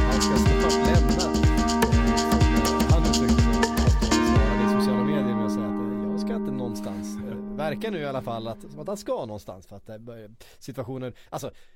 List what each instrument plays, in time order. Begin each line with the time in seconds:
Already playing: synth keys G#3 D#4 G4
0.12 djembe tone, shekere
0.21 shekere
0.36 djembe tone, shekere
0.46 synth keys A#3 D#4 G4, kick, shekere
0.60 djembe tone, shekere
0.70 shekere
0.84 djembe tone, shekere
0.95 kick, shekere
1.09 djembe tone, shekere
1.20 shekere
1.34 djembe tone, shekere
1.43 synth keys A#3 D#4 G4, kick, shekere
1.57 djembe tone, shekere
1.68 shekere
1.82 cross-stick, djembe slap, djembe tone, shekere
1.92 synth keys A#3 D#4 G4, kick, shekere
2.07 djembe tone, shekere
2.17 shekere
2.31 djembe slap, djembe tone, shekere
2.41 synth keys A#3 D#4 G4, kick, shekere
2.56 djembe tone, shekere
2.65 djembe slap, shekere
2.80 djembe slap, djembe tone, shekere
2.89 kick, shekere
3.05 djembe tone, shekere
3.13 shekere
3.29 djembe tone, shekere
3.38 synth keys A#3 D#4 G4, kick, shekere
3.53 djembe tone, shekere
3.63 cross-stick, shekere
3.77 djembe slap, djembe tone, shekere
3.87 kick, shekere
4.02 djembe tone, shekere
4.11 synth keys A#3 D#4 F4, shekere
4.26 djembe tone, shekere
4.36 synth keys G#3 D#4 G4, kick